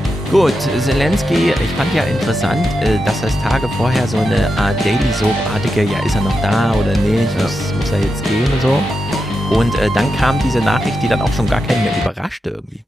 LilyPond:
<<
  \new Staff \with { instrumentName = "Lead electric guitar" } { \time 4/4 \key g \minor \tempo 4 = 139 r4 <bes' d''>8 <bes' d''>8 <g' c''>8 <g' c''>8 bes'8 r8 | bes'8 c''8 d''8 f''4 g''8 bes''4 | bes''4 r8 f''16 g''16 d''16 f''16 g''16 d''16 g''16 g''16 d''16 f''16 | g''16 d''16 bes'8 r8 c'''16 bes''16 g''16 c'''16 g''16 f''16 d''16 g''16 d''16 cis''16 |
c''16 bes'16 d''16 bes'16 bes'2. | r8 bes''8 c'''2 bes''8 g''8 | bes''8 g''8 g''4 r4 f''4 | }
  \new Staff \with { instrumentName = "Distorted electric guitar" } { \clef bass \time 4/4 \key g \minor <g, d>8 <g, d>8 <g, d>8 <g, d>8 <g, d>8 <g, d>8 <ees bes ees'>8 <f, c f>8 | <g, d g>8 <g, d>8 <g, d>8 <g, d>8 <g, d>8 <g, d>8 <g, d>8 <g, d>8 | <g, d>8 <g, d>8 <g, d>8 <g, d>8 <g, d>8 <g, d>8 <a, e a>8 <a, e a>8 | <g, d g>8 <g, d>8 <g, d>8 <g, d>8 <g, d>8 <g, d>8 <g, d>8 <g, d>8 |
<g, d>8 <g, d>8 <g, d>8 <g, d>8 <g, d>8 <g, d>8 <ees bes ees'>8 <f, c f>8 | <g, d g>8 <g, d>8 <g, d>8 <g, d>8 <g, d>8 <g, d>8 <g, d>8 <g, d>8 | <g, d>8 <g, d>8 <g, d>8 <g, d>8 <g, d>8 <g, d>8 <a, e a>8 <a, e a>8 | }
  \new Staff \with { instrumentName = "Overdriven electric guitar" } { \clef bass \time 4/4 \key g \minor <g, d>8 <g, d>8 <g, d>8 <g, d>8 <g, d>8 <g, d>8 <ees bes ees'>8 <f, c f>8 | <g, d g>8 <g, d>8 <g, d>8 <g, d>8 <g, d>8 <g, d>8 <g, d>8 <g, d>8 | <g, d>8 <g, d>8 <g, d>8 <g, d>8 <g, d>8 <g, d>8 <a, e a>8 <a, e a>8 | <g, d g>8 <g, d>8 <g, d>8 <g, d>8 <g, d>8 <g, d>8 <g, d>8 <g, d>8 |
<g, d>8 <g, d>8 <g, d>8 <g, d>8 <g, d>8 <g, d>8 <ees bes ees'>8 <f, c f>8 | <g, d g>8 <g, d>8 <g, d>8 <g, d>8 <g, d>8 <g, d>8 <g, d>8 <g, d>8 | <g, d>8 <g, d>8 <g, d>8 <g, d>8 <g, d>8 <g, d>8 <a, e a>8 <a, e a>8 | }
  \new Staff \with { instrumentName = "Picked electric bass" } { \clef bass \time 4/4 \key g \minor g,,8 g,,8 g,,8 g,,8 g,,8 g,,8 ees,8 f,,8 | g,,8 g,,8 g,,8 g,,8 g,,8 g,,8 g,,8 g,,8 | g,,8 g,,8 g,,8 g,,8 g,,8 g,,8 a,,8 a,,8 | g,,8 g,,8 g,,8 g,,8 g,,8 g,,8 g,,8 g,,8 |
g,,8 g,,8 g,,8 g,,8 g,,8 d,8 ees,8 f,,8 | g,,8 g,,8 g,,8 g,,8 g,,8 g,,8 g,,8 g,,8 | g,,8 g,,8 g,,8 g,,8 g,,8 bes,,8 a,,8 a,,8 | }
  \new DrumStaff \with { instrumentName = "Drums" } \drummode { \time 4/4 <hho bd>8 hho8 <hho sn>8 hho8 <hho bd>8 <hho bd>8 <hho sn>8 <hho bd>8 | hho8 hho8 <hho sn>8 hho16 sn16 <hho bd>8 <hho bd>8 <hho sn>8 <hho bd>8 | <hho bd>8 hho8 <hho sn>8 hho8 <hho bd>16 sn16 <hho bd>8 <hho sn>8 <hho bd>8 | cymc8 hho8 <hho sn>8 hho8 <hho bd>8 <hho bd>8 <hho sn>8 <hho bd>8 |
<hho bd>8 hho8 <hho sn>8 hho16 sn16 <hho bd>8 <hho bd>8 <hho sn>8 <hho bd>8 | hho8 hho8 <hho sn>8 hho8 <hho bd>8 <hho bd>8 <hho sn>8 <hho bd>8 | <hho bd>8 hho8 <hho sn>8 hho8 <hho bd>8 <hho bd>8 <hho sn>8 sn16 tomfh16 | }
>>